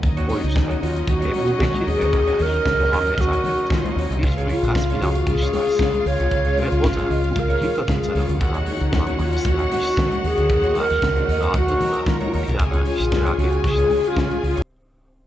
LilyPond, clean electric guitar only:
\new Staff \with { instrumentName = "Clean electric guitar" } { \time 4/4 \key ees \minor \tempo 4 = 115 r16 <bes des' ges' des''>16 <bes des' ges' des''>16 r8 <bes des' ges' des''>16 <bes des' ges' des''>16 r8 <bes des' ges' des''>16 <bes des' ges' des''>16 r16 <bes des' ges' des''>16 r8 <bes des' ges' des''>16 | r16 <bes des' ges' des''>16 <bes des' ges' des''>16 r8 <bes des' ges' des''>16 <bes des' ges' ees''>16 r8 <bes des' ges' des''>16 <bes des' ges' des''>16 r8 <bes des' ges' des''>16 <bes des' ges' des''>16 r16 | r16 <des' f' aes' des''>16 <des' f' aes' des''>16 r8 <des' f' aes' des''>16 <des' f' aes' des''>16 r8 <des' f' aes' des''>16 <des' f' aes' des''>16 r16 <des' f' aes' des''>16 r8 <des' f' aes' des''>16 | r16 <des' f' aes' des''>16 <des' f' aes' des''>16 r8 <des' f' aes' des''>16 <des' f' aes' ees''>16 r8 <des' f' aes' des''>16 <des' f' aes' des''>16 r8. <des' f' aes' des''>16 r16 |
r16 <bes ees' ges' des''>16 <bes ees' ges' des''>16 r8 <bes ees' ges' des''>16 <bes ees' ges' des''>16 r8 <bes ees' ges' des''>16 <bes ees' ges' des''>16 r16 <bes ees' ges' des''>16 r8 <bes ees' ges' des''>16 | r16 <bes ees' ges' des''>16 <bes ees' ges' des''>16 r8 <bes ees' ges' des''>16 <bes ees' ges' ees''>16 r8 <bes ees' ges' des''>16 <bes ees' ges' des''>16 r8 <bes ees' ges' des''>16 <bes ees' ges' des''>16 r16 | r16 <des' f' aes' des''>16 <des' f' aes' des''>16 r8 <des' f' aes' des''>16 <des' f' aes' des''>16 r8 <des' f' aes' des''>16 <des' f' aes' des''>16 r16 <des' f' aes' des''>16 r8 <des' f' aes' des''>16 | }